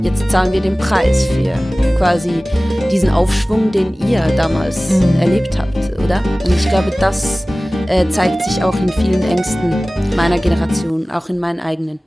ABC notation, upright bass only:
X:1
M:4/4
L:1/8
Q:"Swing" 1/4=242
K:Gm
V:1 name="Upright bass" clef=bass
G,,,4 D,,4 | C,,2 C,,2 B,,,2 A,,,2 | G,,,4 D,,4 | G,,,4 D,,4 |
C,,4 G,,,4 | C,,4 G,,,4 | G,,,4 D,,4 | G,,,4 D,,4 |
E,,4 B,,,4 | D,,4 A,,,4 | G,,,4 D,,4 |]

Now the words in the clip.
Jetzt zahlen wir den Preis für quasi diesen Aufschwung, den ihr damals mhm. erlebt habt, oder? Und ich glaube, das äh, zeigt sich auch in vielen Ängsten meiner Generation, auch in meinen eigenen.